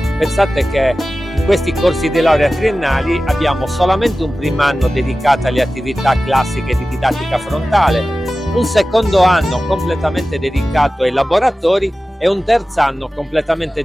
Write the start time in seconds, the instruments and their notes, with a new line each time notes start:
Already playing: fingered electric bass A1, steel-string acoustic guitar A3 C#4 E4 A4, sitar A4
0.04 kick, shaker
0.23 fingered electric bass A1, steel-string acoustic guitar A3 C#4 E4 A4, sitar A4, shaker
0.61 fingered electric bass F#1, steel-string acoustic guitar A3 C#4 E4 A4, kick, shaker
0.99 sitar E4, snare, shaker
1.36 fingered electric bass E1, steel-string acoustic guitar E3 B3 D4 G4, kick, shaker
1.57 shaker
1.75 steel-string acoustic guitar E3 B3 D4 G4, sitar G4, shaker
1.95 snare
2.14 sitar F#4, shaker
2.33 fingered electric bass E1, steel-string acoustic guitar B3 D4
2.51 snare, shaker
2.72 sitar E4
2.90 fingered electric bass E1, steel-string acoustic guitar E3 B3 D4 G4, sitar E4, kick, shaker
3.28 fingered electric bass F#1, steel-string acoustic guitar E3 B3 D4 G4, sitar D4, kick, shaker
3.65 fingered electric bass E1, steel-string acoustic guitar E3 B3 D4 G4, shaker
4.05 fingered electric bass F#1, snare, shaker
4.42 fingered electric bass A1, steel-string acoustic guitar E3 B3 D4 G4, shaker
4.81 fingered electric bass B1, steel-string acoustic guitar B2 F#3 A3 D4 F#4, kick, shaker
5.20 shaker
5.38 fingered electric bass B1, steel-string acoustic guitar A3 D4 F#4
5.58 snare, shaker
5.95 fingered electric bass B1, steel-string acoustic guitar F#3 A3 D4 F#4, sitar A4, shaker
6.15 kick
6.33 fingered electric bass A1, steel-string acoustic guitar F#3 A3 D4 F#4, sitar A4, shaker
6.72 fingered electric bass B1, steel-string acoustic guitar F#3 A3 D4 F#4, kick, shaker
6.92 shaker
7.11 sitar E4, snare, shaker
7.49 fingered electric bass D2, steel-string acoustic guitar F#3 A3 D4 F#4, shaker
7.71 sitar D4
7.87 fingered electric bass E2, steel-string acoustic guitar E3 B3 D4 G4, sitar G4, kick, shaker
8.26 sitar B4, shaker
8.45 fingered electric bass E2, steel-string acoustic guitar B3 D4 G4
8.64 snare, shaker
9.01 fingered electric bass E2, steel-string acoustic guitar E3 B3 D4 G4, sitar A4, kick, shaker
9.40 fingered electric bass D2, steel-string acoustic guitar E3 B3 D4 G4, sitar B4, kick, shaker
9.78 fingered electric bass E2, steel-string acoustic guitar E3 B3 D4 G4, shaker
9.96 sitar A4
10.17 snare, shaker
10.54 fingered electric bass A1, steel-string acoustic guitar A3 C#4 E4 A4, kick, shaker